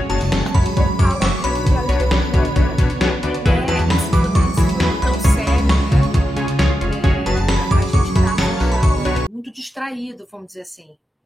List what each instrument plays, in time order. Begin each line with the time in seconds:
Already playing: string machine F#3 G#3 C#5
0.10 analog synth bass F#1, synth keys C#4 F#4 G#4 C#5, synth bell A5, closed hi-hat
0.21 analog synth bass F#1, closed hi-hat
0.32 analog synth bass F#1, synth keys C#4 F#4 G#4 C#5, snare, closed hi-hat
0.54 analog synth bass F#2, synth keys C#4 F#4 G#4 C#5, synth bell B5, kick, closed hi-hat
0.66 closed hi-hat
0.77 analog synth bass F#1, synth keys C#4 F#4 G#4 C#5, kick, closed hi-hat
0.99 analog synth bass F#2, synth keys C#4 F#4 G#4 C#5, synth bell D6, kick, closed hi-hat
1.11 closed hi-hat
1.21 analog synth bass F#1, synth keys C#4 F#4 G#4 E5, synth bell C#6, snare, closed hi-hat
1.44 analog synth bass B1, string machine D3 B3, synth keys D4 F#4 B4 C#5, synth bell B5, closed hi-hat
1.55 closed hi-hat
1.67 kick, closed hi-hat
1.89 analog synth bass B1, synth keys D4 F#4 B4 C#5, closed hi-hat
2.00 analog synth bass B1, closed hi-hat
2.11 analog synth bass B1, synth keys D4 F#4 B4 C#5, snare, closed hi-hat
2.33 analog synth bass B2, synth keys D4 F#4 B4 C#5, kick, closed hi-hat
2.45 closed hi-hat
2.56 analog synth bass B1, synth keys D4 F#4 B4 C#5, kick, closed hi-hat
2.78 analog synth bass B2, synth keys D4 F#4 B4 C#5, kick, closed hi-hat
2.90 closed hi-hat
3.01 analog synth bass B1, synth keys D4 F#4 B4 C#5, snare, closed hi-hat
3.23 analog synth bass D2, synth keys D4 F#4 B4 D5, closed hi-hat
3.34 closed hi-hat
3.45 analog synth bass E2, string machine F#3 G#3 E4, synth keys E4 F#4 G#4 B4, kick, closed hi-hat
3.68 analog synth bass E2, synth keys E4 F#4 G#4 B4, synth bell A5, closed hi-hat
3.79 analog synth bass E2, closed hi-hat
3.90 analog synth bass E2, synth keys E4 F#4 G#4 B4, synth bell B5, snare, closed hi-hat
4.13 analog synth bass E3, synth keys E4 F#4 G#4 B4, synth bell D6, kick, closed hi-hat
4.24 closed hi-hat
4.35 analog synth bass E2, synth keys E4 F#4 G#4 D5, synth bell C#6, kick, closed hi-hat
4.57 analog synth bass E3, synth keys E4 F#4 G#4 C#5, synth bell B5, kick, closed hi-hat
4.69 closed hi-hat
4.80 analog synth bass E2, synth keys E4 F#4 G#4 B4, snare, closed hi-hat
5.02 analog synth bass B1, synth keys E4 F#4 G#4 B4, synth bell B5, closed hi-hat
5.13 closed hi-hat
5.24 analog synth bass C#2, string machine C#3 F4, synth keys C#4 F4 G#4 C#5, synth bell C#6, kick, closed hi-hat
5.47 analog synth bass C#2, synth keys C#4 F4 G#4 C#5, synth bell B5, closed hi-hat
5.58 analog synth bass C#2, closed hi-hat
5.69 analog synth bass C#2, synth keys C#4 F4 G#4 C#5, synth bell C#6, snare, closed hi-hat
5.92 analog synth bass C#3, synth keys C#4 F4 G#4 C#5, kick, closed hi-hat
6.03 closed hi-hat
6.14 analog synth bass C#2, synth keys C#4 F4 G#4 C#5, kick, closed hi-hat
6.36 analog synth bass C#3, synth keys C#4 F4 G#4 C#5 G#5, closed hi-hat
6.48 closed hi-hat
6.59 analog synth bass C#2, synth keys C#4 F4 G#4 C#5 F5, snare, closed hi-hat
6.81 analog synth bass F1, synth keys C#4 F4 G#4 C#5, closed hi-hat
6.93 closed hi-hat
7.04 analog synth bass F#1, string machine F#3 G#4 C#5, synth keys C#4 F#4 G#4 C#5, kick, closed hi-hat
7.26 analog synth bass F#1, synth keys C#4 F#4 G#4 B4, synth bell A5, closed hi-hat
7.37 analog synth bass F#1, closed hi-hat
7.48 analog synth bass F#1, synth keys C#4 F#4 G#4 C#5, synth bell B5, snare, closed hi-hat
7.71 analog synth bass F#2, synth keys C#4 F#4 G#4 C#5, synth bell D6, kick, closed hi-hat
7.82 closed hi-hat
7.93 analog synth bass F#1, synth keys C#4 F#4 G#4 C#5, synth bell C#6, kick, closed hi-hat
8.16 analog synth bass F#2, synth keys C#4 F#4 G#4 C#5, synth bell B5, kick, closed hi-hat
8.27 synth bell C#6, closed hi-hat
8.38 analog synth bass F#1, synth keys C#4 F#4 G#4 C#5, synth bell A5, snare, closed hi-hat
8.60 analog synth bass B1, string machine D3 B3, synth keys D4 F#4 B4 C#5, open hi-hat
8.72 synth bell B5, closed hi-hat
8.83 synth bell C#6, kick, closed hi-hat
9.05 analog synth bass B1, synth keys D4 F#4 B4 C#5, closed hi-hat
9.16 analog synth bass B1, closed hi-hat